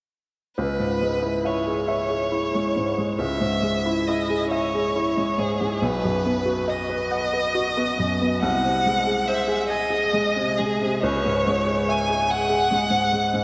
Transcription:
0.57 grand piano C#2, violin B4
0.79 grand piano G#2
1.01 grand piano G#3
1.22 grand piano E4
1.45 violin C#5, grand piano E5
1.67 grand piano G#4
1.88 grand piano E5
2.10 grand piano G#4
2.32 grand piano E4
2.54 grand piano G#3
2.76 grand piano G#2
2.98 grand piano G#3
3.19 grand piano C#2, violin E5
3.40 grand piano G#2
3.62 grand piano G#3
3.86 grand piano E4
4.08 grand piano E4, violin D#5
4.30 grand piano G#4
4.51 violin C#5, grand piano E5
4.74 grand piano G#4
4.96 grand piano E4
5.17 grand piano G#3
5.38 grand piano G#2, violin G#4
5.61 grand piano G#3
5.82 grand piano B1, violin B4
6.04 grand piano F#2
6.25 grand piano B3
6.45 grand piano F#4
6.68 grand piano D#5, violin D#5
6.90 grand piano B4
7.11 grand piano F#5
7.33 grand piano B4
7.55 grand piano F#4
7.77 grand piano B3
7.98 grand piano F#2
8.22 grand piano B3
8.42 grand piano C2, violin F#5
8.64 grand piano C3
8.86 grand piano G#3
9.07 grand piano G#4
9.27 grand piano C5, violin E5
9.48 grand piano G#4
9.68 violin D#5, grand piano G#5
9.90 grand piano G#4
10.13 grand piano G#3
10.36 grand piano C3
10.57 grand piano G#3, violin G#4
10.81 grand piano C3
11.02 grand piano C#2, violin C#5
11.25 grand piano G#2
11.47 grand piano G#3
11.66 grand piano G#4
11.89 grand piano E5, violin G#5
12.10 grand piano G#4
12.28 violin F#5, grand piano G#5
12.49 grand piano G#4
12.71 grand piano G#3
12.90 grand piano G#2
13.12 grand piano G#3
13.33 grand piano G#2

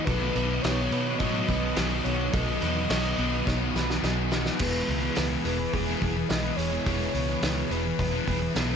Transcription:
Already playing: clean electric guitar B4
0.05 fingered electric bass B1, overdriven electric guitar B2 D#3 F#3 B3 D#4, clean electric guitar A4, soft synth lead B4, string machine B4 D#5 F#5 D#6, kick, tambourine, crash
0.34 fingered electric bass B1, overdriven electric guitar F#3 B3 D#4, clean electric guitar B4, tambourine, crash
0.62 fingered electric bass B1, distorted electric guitar B2, overdriven electric guitar D#3 F#3 B3 D#4, soft synth lead C#5, clean electric guitar C#5, snare, tambourine, crash
0.91 fingered electric bass B2, overdriven electric guitar F#3 B3 D#4, clean electric guitar B4, tambourine, crash
1.19 fingered electric bass A2, overdriven electric guitar B2 D#3 F#3 B3 D#4, clean electric guitar C#5, soft synth lead D#5, kick, tambourine, crash
1.47 fingered electric bass B1, overdriven electric guitar F#3 B3 D#4, clean electric guitar B4, kick, tambourine, crash
1.76 fingered electric bass B1, distorted electric guitar B2, overdriven electric guitar D#3 F#3 B3 D#4, clean electric guitar G#4, snare, tambourine, crash
2.04 fingered electric bass B1, overdriven electric guitar F#3 B3 D#4, clean electric guitar F#4, soft synth lead C#5, tambourine, crash
2.32 fingered electric bass B1, overdriven electric guitar B2 D#3 F#3 B3 D#4, clean electric guitar A4, soft synth lead D#5, kick, tambourine, crash
2.61 fingered electric bass E2, overdriven electric guitar F#3 B3 D#4, clean electric guitar B4, tambourine, crash
2.89 fingered electric bass B1, distorted electric guitar B2, overdriven electric guitar D#3 F#3 B3 D#4, clean electric guitar C#5, snare, tambourine, crash
3.17 fingered electric bass B1, overdriven electric guitar F#3 B3 D#4, clean electric guitar B4, tambourine, crash
3.45 fingered electric bass B1, overdriven electric guitar B2 D#3 F#3 B3 D#4, clean electric guitar C#5, kick, snare, tambourine
3.74 fingered electric bass B1, overdriven electric guitar F#3 B3 D#4, clean electric guitar B4, snare, tambourine
3.90 snare
4.01 fingered electric bass B1, distorted electric guitar B2, overdriven electric guitar D#3 F#3 B3 D#4, clean electric guitar G#4, snare, tambourine
4.29 overdriven electric guitar F#3 B3 D#4, snare, tambourine
4.33 clean electric guitar F#4
4.46 snare
4.58 fingered electric bass E1, distorted electric guitar E2 B2, overdriven electric guitar E3 G#3 B3 E4, clean electric guitar G#4, soft synth lead B4, string machine B4 E5 G#5 D#6, kick, crash, tambourine
4.63 distorted electric guitar E3
4.88 fingered electric bass C#2, clean electric guitar B4, open hi-hat
5.01 distorted electric guitar B2 E3, overdriven electric guitar G#3 B3 E4
5.15 fingered electric bass C#2, distorted electric guitar E2 B2, overdriven electric guitar E3 G#3 B3 E4, clean electric guitar B4, snare, open hi-hat, tambourine
5.44 fingered electric bass E1, distorted electric guitar E2 B2, overdriven electric guitar E3 G#3 B3 E4, clean electric guitar G#4, soft synth lead B4, open hi-hat, tambourine
5.59 muted overdriven electric guitar stroke, muted distorted electric guitar stroke
5.73 fingered electric bass E1, soft synth lead G#4, clean electric guitar B4, kick, open hi-hat, tambourine
5.87 distorted electric guitar B2 E3, overdriven electric guitar G#3 B3 E4
6.00 fingered electric bass E1, distorted electric guitar E2 B2, overdriven electric guitar E3 G#3 B3 E4, soft synth lead G#4, clean electric guitar G#4, kick, open hi-hat
6.05 distorted electric guitar E3
6.16 muted overdriven electric guitar stroke, muted distorted electric guitar stroke
6.29 fingered electric bass B1, distorted electric guitar E2 B2, overdriven electric guitar E3 G#3 B3 E4, clean electric guitar B4, soft synth lead D#5, snare, open hi-hat, tambourine
6.33 distorted electric guitar E3
6.43 overdriven electric guitar G#3 B3 E4
6.56 fingered electric bass E1, clean electric guitar G#4, soft synth lead C#5, open hi-hat, tambourine
6.70 distorted electric guitar E3, overdriven electric guitar G#3 B3 E4
6.75 distorted electric guitar B2
6.86 fingered electric bass E1, distorted electric guitar E2 B2, overdriven electric guitar E3 G#3 B3 E4, clean electric guitar G#4, kick, open hi-hat, tambourine
7.14 fingered electric bass C#2, clean electric guitar B4, open hi-hat, tambourine
7.28 distorted electric guitar B2 E3, overdriven electric guitar G#3 B3 E4
7.41 fingered electric bass C#2, distorted electric guitar E2, overdriven electric guitar E3 G#3 B3 E4, clean electric guitar B4, snare, open hi-hat, tambourine
7.45 distorted electric guitar B2 E3
7.69 fingered electric bass E1, distorted electric guitar E2 B2, overdriven electric guitar E3 G#3 B3 E4, clean electric guitar G#4, soft synth lead B4, open hi-hat, tambourine
7.74 distorted electric guitar E3
7.83 muted overdriven electric guitar stroke, muted distorted electric guitar stroke
7.99 fingered electric bass E1, soft synth lead B4, clean electric guitar B4, kick, open hi-hat, tambourine
8.11 distorted electric guitar E3, overdriven electric guitar G#3 B3 E4
8.15 distorted electric guitar B2
8.25 fingered electric bass E1, distorted electric guitar E2 B2, overdriven electric guitar E3 G#3 B3 E4, clean electric guitar G#4, kick, open hi-hat
8.30 distorted electric guitar E3
8.41 muted overdriven electric guitar stroke, muted distorted electric guitar stroke
8.54 fingered electric bass B1, distorted electric guitar E2 B2, overdriven electric guitar E3 G#3 B3 E4, clean electric guitar B4, snare, open hi-hat, tambourine
8.67 overdriven electric guitar G#3 B3 E4

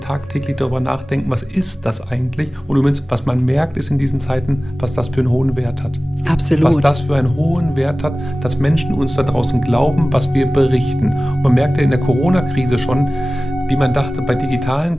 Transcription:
Already playing: synth texture C#5
0.09 synth drone F#2 C#3, analog synth pad C#4
1.63 analog synth pad F#4
1.96 analog synth pad F#5
14.50 synth drone F#2 C#3, synth texture B4

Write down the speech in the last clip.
tagtäglich darüber nachdenken, was ist das eigentlich? Und übrigens, was man merkt, ist in diesen Zeiten, was das für einen hohen Wert hat. Absolut. Was das für einen hohen Wert hat, dass Menschen uns da draußen glauben, was wir berichten. Und man merkt ja in der Corona-Krise schon, wie man dachte bei digitalen